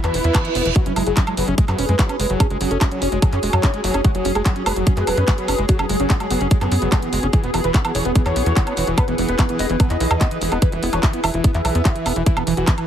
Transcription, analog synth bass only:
0.04 E2
0.14 E1
0.24 E2
0.55 E1
0.65 E1
0.86 F#1
0.96 F#1
1.07 F#1
1.37 F#1
1.48 F#1
1.68 F#2
1.78 E1
1.89 F#2
2.20 F#1
2.30 F#1
2.50 F#1
2.61 F#1
2.71 F#1
3.02 F#1
3.12 F#1
3.33 F#2
3.43 E1
3.53 F#2
3.84 F#1
3.94 F#1
4.15 F#1
4.25 F#1
4.35 F#1
4.66 F#1
4.76 F#1
4.97 F#2
5.07 E1
5.17 F#2
5.48 F#1
5.59 F#1
5.79 F#1
5.89 F#1
6.00 F#1
6.30 F#1
6.41 F#1
6.61 F#2
6.72 F#2
6.82 F#1
7.13 F#1
7.23 F#1
7.44 E1
7.54 E1
7.64 E1
7.95 E1
8.05 E1
8.26 E2
8.36 B1
8.46 E2
8.77 E1
8.87 E1
9.08 E1
9.18 E1
9.28 E1
9.59 E1
9.70 E1
9.90 E2
10.00 B1
10.11 E2
10.41 E1
10.52 E1
10.72 E1
10.83 E1
10.93 E1
11.24 E1
11.34 E1
11.54 E2
11.65 B1
11.75 E2
12.06 E1
12.16 E1
12.37 E1
12.47 E1
12.57 E1

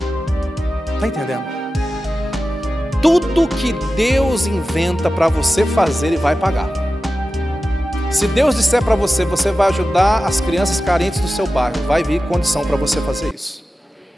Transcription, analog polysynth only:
0.00 G3 C4 D#4 G4
0.28 G3 C4 D#4 G4
0.57 G3 C4 D#4 G4
0.87 G3 C4 D#4 G4
1.16 G3 C4 D#4 G4
1.46 G3 C4 D#4 A#4
1.75 G#3 C4 D#4 G#4
2.04 G#3 C4 D#4 G#4
2.34 G#3 C4 D#4 G4
2.63 G#3 C4 D#4 G#4
2.93 G#3 C4 D#4 G#4
3.22 G#3 C4 D#4 A#4
3.52 G#3 C4 D#4 G#4
3.81 G#3 C4 D#4 G#4
4.10 G3 A#3 D#4 G4
4.40 G3 A#3 D#4 A#4
4.69 G3 A#3 D#4 F4
4.99 G3 A#3 D#4 A#4
5.28 G3 A#3 D#4 G4
5.57 G3 A#3 D#4 G4
5.87 G3 A#3 D#4 G4
6.16 G3 A#3 D#4 G4
6.46 G3 C4 D#4 G4
6.75 G3 C4 D#4 G4
7.05 G3 C4 D#4 G4
7.34 G3 C4 D#4 G4
7.63 G3 C4 D#4 G4
7.93 G3 C4 D#4 G4
8.22 G3 C4 D#4 G4
8.51 G3 C4 D#4 G4
8.81 G3 C4 D#4 G4
9.10 G3 C4 D#4 G4
9.40 G3 C4 D#4 A#4
9.69 G3 C4 D#4 G4
9.98 G3 C4 D#4 G4
10.28 G3 C4 D#4 G4
10.57 G3 C4 D#4 G4
10.87 G3 C4 D#4 G4
11.16 G#3 C4 D#4 G#4
11.46 G#3 C4 D#4 G#4
11.75 G#3 C4 D#4 G#4
12.04 G#3 C4 D#4 G#4
12.34 G#3 C4 D#4 G#4
12.63 G#3 C4 D#4 G#4
12.93 G#3 C4 D#4 G#4
13.22 G#3 C4 D#4 G#4

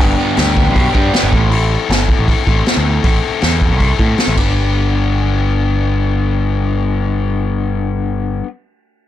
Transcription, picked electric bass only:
0.00 G1
0.38 D2
0.67 B1
0.95 G2
1.23 G1
1.33 A1
1.90 G1
2.19 A1
2.47 A1
2.77 D2
3.05 A1
3.43 E2
3.70 C2
4.00 A2
4.28 A1
4.37 G1

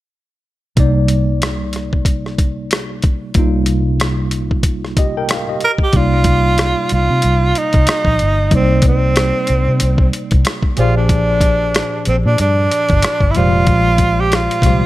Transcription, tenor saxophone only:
5.64 A#4
5.83 G4
5.97 F4
6.93 F4
7.58 D#4
8.55 C4
8.88 C4
10.79 F4
10.97 D4
12.08 C4
12.26 D4
12.41 D4
13.31 E4
13.37 F4
14.21 G4
14.35 F4

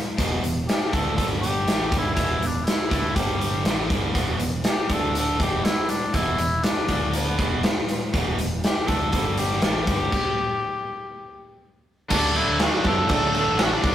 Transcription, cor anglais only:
0.67 G4
0.93 A4
1.17 A4
1.41 G4
1.98 E4
2.13 E4
2.47 D4
2.64 E4
2.98 E4
3.15 G4
4.68 G4
4.93 A4
5.19 A4
5.42 G4
5.64 E4
5.90 D4
6.15 E4
6.64 D4
7.14 B3
8.64 G4
8.87 A4
9.12 A4
9.38 G4
9.63 G4
12.14 D4
12.37 E4
12.63 F#4
12.87 A4
13.14 A4
13.37 A4
13.64 F#4
13.74 D4

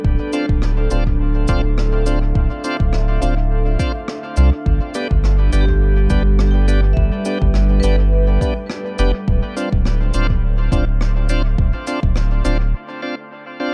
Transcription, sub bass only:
0.04 D1
0.49 D1
0.91 D1
1.49 D1
2.35 D1
2.80 D1
3.22 D1
4.37 C2
4.66 G1
5.11 G1
5.52 G1
6.10 G1
6.97 G1
7.41 G1
7.83 G1
8.99 F1
9.28 D1
9.72 D1
10.14 D1
10.72 D1
11.58 D1
12.03 D1
12.45 D1

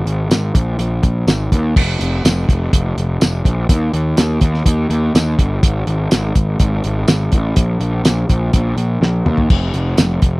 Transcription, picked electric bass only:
0.06 G#1
0.30 G#1
0.55 A#1
0.79 A#1
1.03 A#1
1.27 G#1
1.52 D#2
1.76 F1
2.01 F1
2.25 F1
2.49 F1
2.73 F1
2.98 F1
3.22 F1
3.45 A#1
3.69 D#2
3.93 D#2
4.18 D#2
4.41 D#2
4.66 D#2
4.90 D#2
5.15 D#2
5.39 G1
5.63 G#1
5.87 G#1
6.12 G#1
6.36 G#1
6.60 G#1
6.85 G#1
7.09 G#1
7.33 A1
7.57 A#1
7.80 A#1
8.04 A#1
8.30 A#1
8.54 A#1
8.77 A#1
9.01 A#1
9.26 D#2
9.50 F1
9.74 F1
9.98 F1
10.22 F1

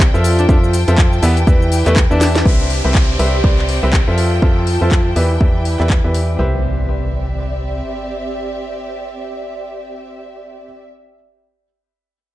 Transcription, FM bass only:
Already playing: C2
0.14 F2
0.49 F2
0.88 F2
1.23 E2
1.47 E2
1.86 E2
2.11 E2
2.46 C2
2.85 C2
3.19 C2
3.44 C2
3.83 C2
4.08 F2
4.42 F2
4.81 F2
5.16 E2
5.41 E2
5.80 E2
6.04 E2
6.39 C2

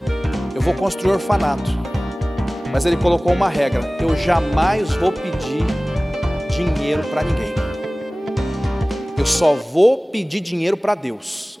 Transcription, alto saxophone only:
0.09 A#4
0.36 F4
0.63 G4
0.89 A#4
3.30 A#4
3.56 D5
3.82 D#5
4.05 D5 D#5
4.36 C5
4.58 F#4 G4
4.89 A4
5.16 C5
5.42 A4
5.69 C5
5.95 D5
6.76 D#5
7.03 C5
8.11 G4
9.19 A#4
9.46 C5

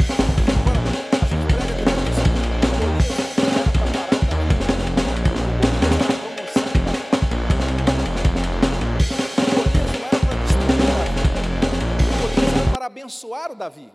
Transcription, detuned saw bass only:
0.19 G#1
0.75 A#1
1.31 D#2
1.49 F1
2.06 A#1
2.81 D#2
3.75 A#1
4.31 D#2
4.50 F1
5.06 A#1
5.81 D#2
6.75 F1
7.31 A#1
7.50 C2
8.06 F1
8.81 A#1
9.74 F1
10.31 A#1
10.50 C2
11.06 F1
11.81 A#1
12.19 D#1
12.56 D#1

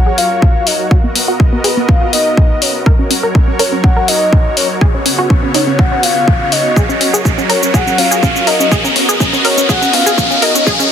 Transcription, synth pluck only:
0.06 G#4
0.91 F#4
1.04 B3
1.15 B3
1.28 F#4
1.40 B3
1.53 B3
1.64 G#4
1.77 B3
1.89 B3
2.01 F#4
2.86 A#4
2.99 C#4
3.11 C#4
3.23 A#4
3.35 C#4
3.48 C#4
3.59 A#4
3.72 C#4
3.84 C#4
3.97 A#4
4.81 G#4
4.94 C#4
5.06 C#4
5.19 F#4
5.30 C#4
5.43 C#4
5.54 D#4
5.67 C#4
5.79 C#4
5.92 C#4
6.76 G#4
6.89 C#4
7.01 C#4
7.14 G#4
7.25 C#4
7.38 C#4
7.49 A#4
7.62 C#4
7.74 G#4
7.87 C#4
7.98 C#4
8.11 G#4
8.23 C#4
8.36 C#4
8.47 A#4
8.60 C#4
8.72 G#4
8.84 C#4
8.96 C#4
9.09 G#4
9.20 C#4
9.33 C#4
9.45 A#4
9.57 C#4
9.69 G#4
9.82 C#4
9.94 C#4
10.06 G#4
10.18 C#4
10.31 C#4
10.42 A#4
10.55 C#4
10.67 G#4
10.80 C#4

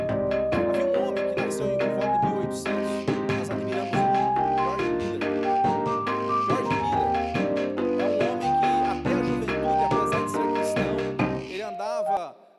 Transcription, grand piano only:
0.09 G#3 C4 D#4 G4
0.52 G#3 C4 D#4 F4
0.95 G#3 C4 D#4 G4
1.38 G#3 C4 D#4 G4
1.80 G#3 C4 D#4 A#4
2.23 G#3 C4 D#4 G4
2.65 G#3 C4 D#4 G4
3.08 G#3 C4 D#4 G4
3.51 G#3 C4 D#4 G4
3.94 G#3 C4 D#4 G4
4.36 A#3 D4 D#4 G4
4.78 A#3 D4 D#4 F4
5.22 A#3 D4 D#4 G4
5.64 A#3 D4 D#4 G4
6.06 A#3 C4 D#4 G4
6.50 A#3 C4 D#4 G4
6.93 A#3 C4 D#4 G4
7.35 A#3 C4 D#4 G4
7.77 B3 D4 F4 G#4
8.19 B3 D4 F4 G#4
8.63 B3 D4 F4 G#4
9.05 B3 D4 F4 G#4
9.48 A#3 D4 D#4 G4
9.91 A#3 D4 D#4 G4
10.34 A#3 D4 D#4 G4
10.77 A#3 D4 D#4 G4
11.19 C4 D#4 G4

